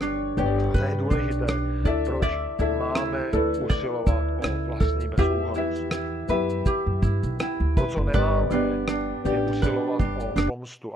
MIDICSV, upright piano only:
0, 0, Header, 1, 2, 480
1, 0, Start_track
1, 0, Tempo, 739827
1, 1442, Time_signature, 4, 2, 24, 8
1, 6816, End_track
2, 0, Start_track
2, 0, Title_t, "Upright piano"
2, 0, Program_c, 0, 0
2, 0, Control_c, 0, 64, 127
2, 0, Note_on_c, 0, 59, 71
2, 0, Note_on_c, 0, 62, 68
2, 0, Note_on_c, 0, 67, 66
2, 0, Note_on_c, 0, 73, 87
2, 0, Note_on_c, 0, 74, 80
2, 103, Note_off_c, 0, 59, 0
2, 106, Note_off_c, 0, 62, 0
2, 107, Note_off_c, 0, 67, 0
2, 110, Note_off_c, 0, 73, 0
2, 239, Note_on_c, 0, 59, 75
2, 242, Note_on_c, 0, 62, 72
2, 248, Note_on_c, 0, 67, 68
2, 254, Note_on_c, 0, 73, 68
2, 295, Note_off_c, 0, 73, 0
2, 298, Note_off_c, 0, 74, 0
2, 298, Note_on_c, 0, 74, 88
2, 910, Note_off_c, 0, 59, 0
2, 912, Note_off_c, 0, 62, 0
2, 915, Note_off_c, 0, 67, 0
2, 940, Note_off_c, 0, 74, 0
2, 1196, Note_on_c, 0, 62, 78
2, 1204, Note_on_c, 0, 64, 74
2, 1208, Note_on_c, 0, 69, 68
2, 1212, Control_c, 0, 64, 0
2, 1214, Note_on_c, 0, 76, 86
2, 1326, Control_c, 0, 64, 127
2, 1593, Note_off_c, 0, 62, 0
2, 1597, Note_off_c, 0, 64, 0
2, 1599, Note_off_c, 0, 69, 0
2, 1602, Note_off_c, 0, 76, 0
2, 1685, Note_on_c, 0, 62, 74
2, 1687, Note_on_c, 0, 64, 68
2, 1693, Note_on_c, 0, 69, 70
2, 1698, Note_on_c, 0, 76, 84
2, 2025, Note_off_c, 0, 62, 0
2, 2026, Note_off_c, 0, 64, 0
2, 2029, Note_off_c, 0, 69, 0
2, 2031, Note_off_c, 0, 76, 0
2, 2163, Note_on_c, 0, 62, 74
2, 2165, Note_on_c, 0, 64, 72
2, 2169, Note_on_c, 0, 69, 70
2, 2175, Note_on_c, 0, 71, 83
2, 2832, Note_off_c, 0, 62, 0
2, 2833, Note_off_c, 0, 64, 0
2, 2835, Note_off_c, 0, 69, 0
2, 2839, Note_off_c, 0, 71, 0
2, 3355, Note_on_c, 0, 59, 71
2, 3361, Note_on_c, 0, 64, 67
2, 3362, Note_on_c, 0, 67, 71
2, 3366, Note_on_c, 0, 76, 81
2, 3372, Control_c, 0, 64, 0
2, 3468, Control_c, 0, 64, 127
2, 3532, Note_off_c, 0, 59, 0
2, 3535, Note_off_c, 0, 64, 0
2, 3536, Note_off_c, 0, 67, 0
2, 3538, Note_off_c, 0, 76, 0
2, 3605, Note_on_c, 0, 59, 74
2, 3610, Note_on_c, 0, 64, 67
2, 3611, Note_on_c, 0, 67, 67
2, 3618, Note_on_c, 0, 76, 84
2, 3945, Note_off_c, 0, 59, 0
2, 3947, Note_off_c, 0, 64, 0
2, 3948, Note_off_c, 0, 67, 0
2, 3952, Note_off_c, 0, 76, 0
2, 4076, Note_on_c, 0, 59, 76
2, 4082, Note_on_c, 0, 64, 69
2, 4088, Note_on_c, 0, 67, 73
2, 4089, Note_on_c, 0, 76, 83
2, 4749, Note_off_c, 0, 59, 0
2, 4752, Note_off_c, 0, 64, 0
2, 4756, Note_off_c, 0, 67, 0
2, 4756, Note_off_c, 0, 76, 0
2, 4805, Note_on_c, 0, 79, 68
2, 5028, Note_off_c, 0, 79, 0
2, 5040, Note_on_c, 0, 76, 58
2, 5265, Note_off_c, 0, 76, 0
2, 5277, Note_on_c, 0, 59, 72
2, 5281, Note_on_c, 0, 62, 66
2, 5287, Note_on_c, 0, 67, 63
2, 5290, Note_on_c, 0, 74, 77
2, 5293, Control_c, 0, 64, 0
2, 5396, Control_c, 0, 64, 127
2, 5454, Note_off_c, 0, 59, 0
2, 5456, Note_off_c, 0, 62, 0
2, 5459, Note_off_c, 0, 67, 0
2, 5461, Note_off_c, 0, 74, 0
2, 5526, Note_on_c, 0, 59, 75
2, 5530, Note_on_c, 0, 62, 69
2, 5532, Note_on_c, 0, 67, 71
2, 5537, Note_on_c, 0, 74, 82
2, 5867, Note_off_c, 0, 59, 0
2, 5869, Note_off_c, 0, 62, 0
2, 5870, Note_off_c, 0, 67, 0
2, 5872, Note_off_c, 0, 74, 0
2, 5996, Note_on_c, 0, 59, 74
2, 6001, Note_on_c, 0, 62, 68
2, 6007, Note_on_c, 0, 67, 69
2, 6010, Note_on_c, 0, 74, 86
2, 6671, Note_off_c, 0, 59, 0
2, 6674, Note_off_c, 0, 62, 0
2, 6677, Note_off_c, 0, 67, 0
2, 6678, Note_off_c, 0, 74, 0
2, 6816, End_track
0, 0, End_of_file